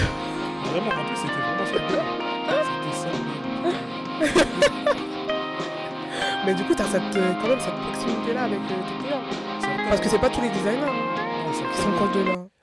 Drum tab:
RD |xxxxxxxx|xxxxxxxx|xxxxxxxx|xxxxxxxx|
TB |--x---x-|--x---x-|--x---x-|--x---x-|
SD |--o---o-|--o---o-|--o---o-|--o---o-|
BD |o---o---|o---oo--|o---o---|o---oo--|

RD |xxxxxxxx|
TB |--x---x-|
SD |--o---o-|
BD |o---o---|